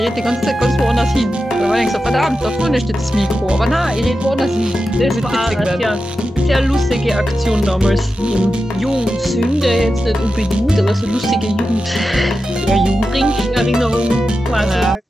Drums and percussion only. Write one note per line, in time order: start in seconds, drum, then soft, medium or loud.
0.07 high bongo medium
0.07 high conga soft
0.07 long guiro medium
0.25 high bongo soft
0.25 high conga soft
0.43 high bongo medium
0.43 high conga medium
0.43 short guiro medium
0.61 high bongo soft
0.61 high conga soft
0.61 short guiro medium
0.79 high bongo medium
0.79 high conga soft
0.79 long guiro medium
0.97 high conga soft
1.15 high bongo soft
1.15 low bongo medium
1.15 high conga medium
1.15 short guiro medium
1.33 high bongo soft
1.33 high conga medium
1.33 short guiro medium
1.51 high bongo medium
1.51 high conga soft
1.51 long guiro medium
1.69 high bongo soft
1.69 high conga soft
1.87 high bongo medium
1.87 high conga medium
1.87 short guiro medium
2.05 high bongo soft
2.05 high conga soft
2.05 short guiro medium
2.23 high bongo medium
2.23 high conga soft
2.23 long guiro medium
2.42 high conga soft
2.59 high bongo soft
2.59 low bongo medium
2.59 high conga medium
2.59 short guiro medium
2.77 high bongo soft
2.77 high conga medium
2.77 short guiro medium
2.94 high bongo medium
2.94 high conga soft
2.94 long guiro medium
3.13 high bongo soft
3.13 high conga soft
3.30 high bongo medium
3.30 high conga medium
3.30 short guiro medium
3.48 high bongo soft
3.48 high conga soft
3.48 short guiro medium
3.66 high bongo medium
3.66 high conga soft
3.66 long guiro medium
3.85 high conga soft
4.02 high bongo soft
4.02 low bongo medium
4.02 high conga medium
4.02 short guiro medium
4.20 high bongo soft
4.20 high conga medium
4.20 short guiro medium
4.38 high bongo medium
4.38 high conga soft
4.38 long guiro medium
4.57 high bongo soft
4.57 high conga soft
4.74 high bongo medium
4.74 high conga medium
4.74 short guiro medium
4.87 high conga medium
4.92 high bongo soft
4.92 short guiro medium
4.99 high conga medium
5.10 high bongo medium
5.10 high conga medium
5.10 long guiro medium
5.23 low conga loud
5.46 high bongo soft
5.46 low bongo medium
5.46 low conga medium
5.46 short guiro medium
5.59 low conga loud
5.65 high bongo soft
5.65 short guiro medium
5.70 low conga medium
5.83 high bongo medium
5.83 high conga soft
5.83 long guiro medium
6.01 high bongo soft
6.01 high conga soft
6.18 high bongo medium
6.18 high conga medium
6.18 short guiro medium
6.36 high bongo soft
6.36 low conga medium
6.36 short guiro medium
6.55 high bongo medium
6.55 high conga soft
6.55 low conga medium
6.55 long guiro medium
6.73 high conga soft
6.91 high bongo soft
6.91 low bongo medium
6.91 high conga medium
6.91 short guiro medium
7.09 high bongo soft
7.09 high conga medium
7.09 short guiro medium
7.27 high bongo medium
7.27 high conga soft
7.27 long guiro medium
7.45 high bongo soft
7.45 high conga soft
7.63 high bongo medium
7.63 high conga medium
7.63 short guiro medium
7.81 high bongo soft
7.81 high conga medium
7.81 short guiro medium
7.99 high bongo medium
7.99 high conga soft
7.99 long guiro medium
8.18 high conga soft
8.35 high bongo soft
8.35 low bongo medium
8.35 high conga medium
8.35 short guiro medium
8.53 high bongo soft
8.53 high conga medium
8.53 short guiro medium
8.70 high bongo medium
8.70 high conga soft
8.70 long guiro medium
8.88 high bongo soft
8.88 high conga soft
9.07 high bongo medium
9.07 high conga medium
9.07 short guiro medium
9.25 high bongo soft
9.25 low conga medium
9.25 short guiro medium
9.43 high bongo medium
9.43 high conga soft
9.43 long guiro medium
9.61 high conga soft
9.79 high bongo soft
9.79 low bongo medium
9.79 high conga medium
9.79 short guiro medium
9.97 high bongo soft
9.97 short guiro medium
10.15 high bongo medium
10.15 high conga soft
10.15 long guiro medium
10.33 high bongo soft
10.33 high conga soft
10.51 high bongo medium
10.51 high conga medium
10.51 short guiro medium
10.69 high bongo soft
10.69 high conga medium
10.69 short guiro medium
10.88 high bongo medium
10.88 high conga soft
10.88 long guiro medium
11.06 high conga soft
11.23 high bongo soft
11.23 low bongo medium
11.23 high conga medium
11.23 short guiro medium
11.41 high bongo soft
11.41 high conga medium
11.41 short guiro medium
11.59 high bongo medium
11.59 high conga soft
11.59 long guiro medium
11.78 high bongo soft
11.78 high conga soft
11.95 high bongo medium
11.95 high conga medium
11.95 short guiro medium
12.13 high bongo soft
12.13 low conga medium
12.13 short guiro medium
12.31 high bongo medium
12.31 high conga soft
12.31 long guiro medium
12.50 high conga soft
12.67 high bongo soft
12.67 low bongo medium
12.67 high conga medium
12.67 short guiro medium
12.85 high bongo soft
12.85 high conga medium
12.85 short guiro medium
13.03 high bongo medium
13.03 high conga soft
13.03 long guiro medium
13.20 high bongo soft
13.20 high conga soft
13.38 high bongo medium
13.38 high conga loud
13.38 short guiro medium
13.56 high bongo soft
13.56 high conga loud
13.56 short guiro medium
13.74 high bongo medium
13.74 high conga soft
13.74 long guiro medium
13.92 high conga soft
14.10 high bongo soft
14.10 low bongo medium
14.10 high conga medium
14.10 short guiro medium
14.28 high bongo soft
14.28 high conga medium
14.28 short guiro medium
14.46 high bongo medium
14.46 high conga soft
14.46 long guiro medium
14.64 high bongo soft
14.64 high conga soft
14.82 high bongo medium
14.82 high conga medium
14.82 short guiro medium